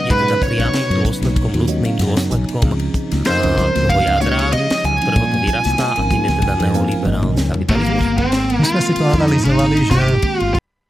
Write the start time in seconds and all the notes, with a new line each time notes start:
Already playing: C#3 F#3 B3 C#4 D#4 B4 D#5
0.10 G#2 C#4 B4, kick, ride
0.28 ride
0.42 C#5, kick, hi-hat pedal
0.59 A#1, ride, high conga
0.73 snare, ride
0.90 F#2 F#3 B3 C#4 D#4 B4, ride
1.05 kick, hi-hat pedal, low conga
1.22 B1, snare, ride, high conga
1.36 kick, ride
1.54 D#2 F#3 B3 C#4 D#4 F#4, ride
1.67 F#3 B3 C#4 D#4 C#5 D#5, hi-hat pedal, high conga
1.85 F5, muted fretless electric bass stroke, ride
1.99 F#2 F#5, snare, ride
2.17 snare, ride
2.31 B1 G#5, hi-hat pedal
2.49 muted fretless electric bass stroke, ride
2.62 C#2 F3 C4 C#4 D#4 G#4, kick, ride
2.79 ride
2.94 kick, hi-hat pedal
3.11 C#2, snare, ride, high conga
3.25 F3 C4 C#4 D#4 A#4 C5, snare, ride
3.43 C#2 F3 C4 C#4 D#4 A#4, ride
3.58 kick, snare, hi-hat pedal, low conga
3.75 C#2, snare, ride, high conga
3.89 F5, kick, ride
4.07 C#2, ride
4.21 F3 G#3 C#4 D#4 G4 C#5, hi-hat pedal, high conga
4.39 ride
4.53 C#3 D#5, ride
4.70 muted fretless electric bass stroke, snare, ride
4.84 C#2 G#5, hi-hat pedal, low conga
5.02 F3 G3 C4 C#4 D#4, ride
5.16 A#2 F4, kick, ride
5.33 ride, high conga
5.47 kick, hi-hat pedal
5.65 C2, snare, ride, high conga
5.78 snare, ride
5.96 G#1 F3 C4 C#4 D#4 A#4, ride
6.10 G#5, muted fretless electric bass stroke, kick, hi-hat pedal, high conga, low conga
6.28 C#2, snare, ride, high conga
6.42 G5, kick, ride
6.60 F2 F3 C4 C#4 D#4 A#4, ride
6.74 F3 C4 C#4 D#4 A#4 F5, hi-hat pedal, high conga
6.91 muted fretless electric bass stroke, ride, high conga
7.05 G#1 D#5, high tom, high conga
7.23 mid tom, high conga
7.37 C#2 C#5, snare, hi-hat pedal, low conga
7.54 floor tom, low conga
7.68 G#1 D#3 G#3 A#3 C4 G4, kick, ride
7.86 ride
8.00 G1, kick, hi-hat pedal
8.18 D#3 G#3 A#3 C4 G#4, kick, ride
8.32 G#1, snare, ride
8.50 D#3 G#3 A#3 C4 A#4, ride
8.63 F4, hi-hat pedal
8.81 ride
8.96 muted fretless electric bass stroke, ride
9.13 F2, kick, ride
9.25 D#4, hi-hat pedal
9.44 G#1 D#4, ride
9.59 D#3 G#3 A#3 C4 D#4, ride
9.77 ride
9.90 G1 G4, kick, snare, hi-hat pedal
10.08 ride
10.22 D#3 G#3 A#3 C4 G4, kick, ride
10.40 G1 F4, ride
10.54 F4, kick, hi-hat pedal